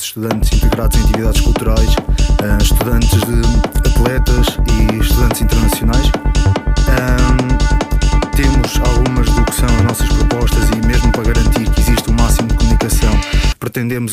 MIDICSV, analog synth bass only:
0, 0, Header, 1, 2, 480
1, 0, Start_track
1, 0, Tempo, 416667
1, 354, Time_signature, 4, 2, 24, 8
1, 15580, End_track
2, 0, Start_track
2, 0, Title_t, "Analog synth bass"
2, 0, Program_c, 0, 38
2, 474, Note_on_c, 0, 31, 86
2, 552, Note_off_c, 0, 31, 0
2, 594, Note_on_c, 0, 31, 96
2, 672, Note_off_c, 0, 31, 0
2, 714, Note_on_c, 0, 31, 86
2, 792, Note_off_c, 0, 31, 0
2, 954, Note_on_c, 0, 31, 87
2, 1032, Note_off_c, 0, 31, 0
2, 1074, Note_on_c, 0, 31, 97
2, 1152, Note_off_c, 0, 31, 0
2, 1194, Note_on_c, 0, 31, 92
2, 1272, Note_off_c, 0, 31, 0
2, 1434, Note_on_c, 0, 31, 84
2, 1512, Note_off_c, 0, 31, 0
2, 1554, Note_on_c, 0, 31, 98
2, 1632, Note_off_c, 0, 31, 0
2, 1674, Note_on_c, 0, 31, 88
2, 1752, Note_off_c, 0, 31, 0
2, 1914, Note_on_c, 0, 31, 84
2, 1992, Note_off_c, 0, 31, 0
2, 2034, Note_on_c, 0, 33, 104
2, 2112, Note_off_c, 0, 33, 0
2, 2154, Note_on_c, 0, 31, 92
2, 2232, Note_off_c, 0, 31, 0
2, 2394, Note_on_c, 0, 31, 89
2, 2472, Note_off_c, 0, 31, 0
2, 2514, Note_on_c, 0, 31, 92
2, 2592, Note_off_c, 0, 31, 0
2, 2634, Note_on_c, 0, 31, 87
2, 2712, Note_off_c, 0, 31, 0
2, 2874, Note_on_c, 0, 31, 83
2, 2952, Note_off_c, 0, 31, 0
2, 2994, Note_on_c, 0, 31, 95
2, 3072, Note_off_c, 0, 31, 0
2, 3114, Note_on_c, 0, 31, 95
2, 3192, Note_off_c, 0, 31, 0
2, 3354, Note_on_c, 0, 31, 83
2, 3432, Note_off_c, 0, 31, 0
2, 3474, Note_on_c, 0, 31, 96
2, 3552, Note_off_c, 0, 31, 0
2, 3594, Note_on_c, 0, 43, 92
2, 3672, Note_off_c, 0, 43, 0
2, 3834, Note_on_c, 0, 31, 87
2, 3912, Note_off_c, 0, 31, 0
2, 3954, Note_on_c, 0, 31, 95
2, 4032, Note_off_c, 0, 31, 0
2, 4074, Note_on_c, 0, 31, 91
2, 4152, Note_off_c, 0, 31, 0
2, 4314, Note_on_c, 0, 31, 88
2, 4392, Note_off_c, 0, 31, 0
2, 4434, Note_on_c, 0, 31, 96
2, 4512, Note_off_c, 0, 31, 0
2, 4554, Note_on_c, 0, 31, 94
2, 4632, Note_off_c, 0, 31, 0
2, 4794, Note_on_c, 0, 31, 88
2, 4872, Note_off_c, 0, 31, 0
2, 4914, Note_on_c, 0, 31, 92
2, 4992, Note_off_c, 0, 31, 0
2, 5034, Note_on_c, 0, 31, 88
2, 5112, Note_off_c, 0, 31, 0
2, 5274, Note_on_c, 0, 31, 90
2, 5352, Note_off_c, 0, 31, 0
2, 5393, Note_on_c, 0, 31, 99
2, 5472, Note_off_c, 0, 31, 0
2, 5514, Note_on_c, 0, 31, 91
2, 5592, Note_off_c, 0, 31, 0
2, 5754, Note_on_c, 0, 31, 85
2, 5832, Note_off_c, 0, 31, 0
2, 5873, Note_on_c, 0, 33, 100
2, 5951, Note_off_c, 0, 33, 0
2, 5994, Note_on_c, 0, 31, 89
2, 6072, Note_off_c, 0, 31, 0
2, 6233, Note_on_c, 0, 31, 85
2, 6312, Note_off_c, 0, 31, 0
2, 6354, Note_on_c, 0, 31, 92
2, 6432, Note_off_c, 0, 31, 0
2, 6474, Note_on_c, 0, 31, 92
2, 6552, Note_off_c, 0, 31, 0
2, 6714, Note_on_c, 0, 31, 89
2, 6792, Note_off_c, 0, 31, 0
2, 6834, Note_on_c, 0, 31, 91
2, 6912, Note_off_c, 0, 31, 0
2, 6954, Note_on_c, 0, 31, 91
2, 7032, Note_off_c, 0, 31, 0
2, 7194, Note_on_c, 0, 31, 91
2, 7272, Note_off_c, 0, 31, 0
2, 7314, Note_on_c, 0, 31, 102
2, 7392, Note_off_c, 0, 31, 0
2, 7434, Note_on_c, 0, 43, 92
2, 7512, Note_off_c, 0, 43, 0
2, 7674, Note_on_c, 0, 31, 86
2, 7752, Note_off_c, 0, 31, 0
2, 7794, Note_on_c, 0, 31, 100
2, 7872, Note_off_c, 0, 31, 0
2, 7914, Note_on_c, 0, 31, 88
2, 7992, Note_off_c, 0, 31, 0
2, 8154, Note_on_c, 0, 31, 88
2, 8232, Note_off_c, 0, 31, 0
2, 8274, Note_on_c, 0, 31, 91
2, 8352, Note_off_c, 0, 31, 0
2, 8394, Note_on_c, 0, 31, 90
2, 8472, Note_off_c, 0, 31, 0
2, 8634, Note_on_c, 0, 31, 83
2, 8712, Note_off_c, 0, 31, 0
2, 8754, Note_on_c, 0, 31, 95
2, 8832, Note_off_c, 0, 31, 0
2, 8874, Note_on_c, 0, 31, 90
2, 8952, Note_off_c, 0, 31, 0
2, 9114, Note_on_c, 0, 31, 88
2, 9192, Note_off_c, 0, 31, 0
2, 9234, Note_on_c, 0, 31, 94
2, 9312, Note_off_c, 0, 31, 0
2, 9354, Note_on_c, 0, 31, 90
2, 9432, Note_off_c, 0, 31, 0
2, 9594, Note_on_c, 0, 31, 83
2, 9672, Note_off_c, 0, 31, 0
2, 9714, Note_on_c, 0, 33, 103
2, 9792, Note_off_c, 0, 33, 0
2, 9834, Note_on_c, 0, 31, 90
2, 9912, Note_off_c, 0, 31, 0
2, 10074, Note_on_c, 0, 31, 84
2, 10152, Note_off_c, 0, 31, 0
2, 10195, Note_on_c, 0, 31, 96
2, 10272, Note_off_c, 0, 31, 0
2, 10315, Note_on_c, 0, 31, 87
2, 10392, Note_off_c, 0, 31, 0
2, 10554, Note_on_c, 0, 31, 91
2, 10632, Note_off_c, 0, 31, 0
2, 10674, Note_on_c, 0, 31, 95
2, 10752, Note_off_c, 0, 31, 0
2, 10794, Note_on_c, 0, 31, 96
2, 10872, Note_off_c, 0, 31, 0
2, 11034, Note_on_c, 0, 31, 87
2, 11112, Note_off_c, 0, 31, 0
2, 11154, Note_on_c, 0, 31, 95
2, 11232, Note_off_c, 0, 31, 0
2, 11274, Note_on_c, 0, 43, 93
2, 11352, Note_off_c, 0, 43, 0
2, 11514, Note_on_c, 0, 31, 89
2, 11592, Note_off_c, 0, 31, 0
2, 11634, Note_on_c, 0, 31, 101
2, 11712, Note_off_c, 0, 31, 0
2, 11754, Note_on_c, 0, 31, 86
2, 11832, Note_off_c, 0, 31, 0
2, 11995, Note_on_c, 0, 31, 83
2, 12072, Note_off_c, 0, 31, 0
2, 12115, Note_on_c, 0, 31, 97
2, 12192, Note_off_c, 0, 31, 0
2, 12234, Note_on_c, 0, 31, 86
2, 12312, Note_off_c, 0, 31, 0
2, 12475, Note_on_c, 0, 31, 86
2, 12552, Note_off_c, 0, 31, 0
2, 12595, Note_on_c, 0, 31, 96
2, 12672, Note_off_c, 0, 31, 0
2, 12715, Note_on_c, 0, 31, 96
2, 12792, Note_off_c, 0, 31, 0
2, 12955, Note_on_c, 0, 31, 86
2, 13032, Note_off_c, 0, 31, 0
2, 13075, Note_on_c, 0, 31, 101
2, 13152, Note_off_c, 0, 31, 0
2, 13195, Note_on_c, 0, 31, 92
2, 13272, Note_off_c, 0, 31, 0
2, 13435, Note_on_c, 0, 31, 90
2, 13512, Note_off_c, 0, 31, 0
2, 13554, Note_on_c, 0, 33, 99
2, 13632, Note_off_c, 0, 33, 0
2, 13675, Note_on_c, 0, 31, 91
2, 13752, Note_off_c, 0, 31, 0
2, 13914, Note_on_c, 0, 31, 88
2, 13992, Note_off_c, 0, 31, 0
2, 14034, Note_on_c, 0, 31, 99
2, 14112, Note_off_c, 0, 31, 0
2, 14154, Note_on_c, 0, 31, 94
2, 14232, Note_off_c, 0, 31, 0
2, 14394, Note_on_c, 0, 31, 85
2, 14472, Note_off_c, 0, 31, 0
2, 14514, Note_on_c, 0, 31, 94
2, 14592, Note_off_c, 0, 31, 0
2, 14634, Note_on_c, 0, 31, 91
2, 14712, Note_off_c, 0, 31, 0
2, 14874, Note_on_c, 0, 31, 91
2, 14952, Note_off_c, 0, 31, 0
2, 14994, Note_on_c, 0, 31, 98
2, 15072, Note_off_c, 0, 31, 0
2, 15114, Note_on_c, 0, 31, 90
2, 15192, Note_off_c, 0, 31, 0
2, 15354, Note_on_c, 0, 31, 84
2, 15432, Note_off_c, 0, 31, 0
2, 15474, Note_on_c, 0, 31, 97
2, 15552, Note_off_c, 0, 31, 0
2, 15580, End_track
0, 0, End_of_file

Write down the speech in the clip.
estudantes integrados em atividades culturais, ah, estudantes de atletas e estudantes internacionais. Temos algumas do que são as nossas propostas e mesmo para garantir que existe o máximo de comunicação, pretendemos